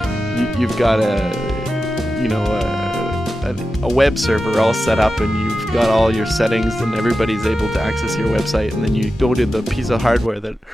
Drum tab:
CC |x---------------|----------------|----------------|----------------|
RD |--xxx-xxx-xxx-xx|x-x-x-xxx-xxx-xx|x-xxx-xxx-xxx-xx|x-x-x-xxx-xxx-xx|
HH |--p---p---p---p-|--p---p---p---p-|--p---p---p---p-|--p---p---p---p-|
SD |----o------ooo--|---oo-------o-o-|----o------ooo-o|---oo-----ooo-oo|
BD |o----o-o-o-----o|o----o-o-o-----o|o----o-o-o-----o|o----o-o-o-----o|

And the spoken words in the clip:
you, you've got a, you know, a, a, a web server all set up, and you've got all your settings, and everybody's able to access your website. And then you go to the piece of hardware that